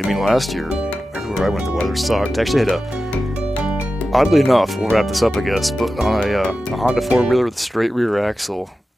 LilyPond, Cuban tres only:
\new Staff \with { instrumentName = "Cuban tres" } { \time 4/4 \key g \minor \tempo 4 = 136 d'8 bes'4 d''4 bes'8 d'8 fis'8~ | fis'8 d'4 fis'8 d'8 fis'4 d''8 | d'8 bes'4 d''4 bes'8 d'8 fis'8~ | fis'8 d'4 fis'8 d'8 fis'4 d''8 |
<g d' g'>8 r2. r8 | }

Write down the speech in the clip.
I mean, last year, everywhere I went, the weather sucked. I actually had a, oddly enough, we'll wrap this up, I guess, but on a, uh, a Honda four wheeler with a straight rear axle.